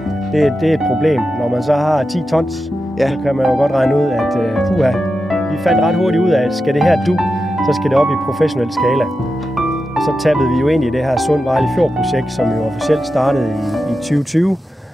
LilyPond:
<<
  \new Staff \with { instrumentName = "Grand piano" } { \time 6/8 \key g \lydian \tempo 4. = 52 fis''8 e''8 fis''8 a''8 r4 | r4. g''8 e''8 d''8 | cis''8 d''8 e''8 fis''4. | g''8 a''8 b''8 cis'''4 b''8~ |
b''8 d'''8 a''8 b''4 g''8 | a''8 fis''8 e''8 d''8 cis''8 d''8 | }
  \new Staff \with { instrumentName = "Grand piano" } { \time 6/8 \key g \lydian g,8 g8 d'8 cis'8 d'8 b8 | e,8 g8 d'8 cis'8 d'8 b8 | g,8 fis8 <d' b'>8 a,8 a8 <c' c''>8 | g,8 fis8 d'8 cis'8 d'8 b8 |
c,8 e8 <d' g'>8 e,8 e8 <cis' g'>8 | b,,8 fis8 d'8 cis'8 d'8 b8 | }
>>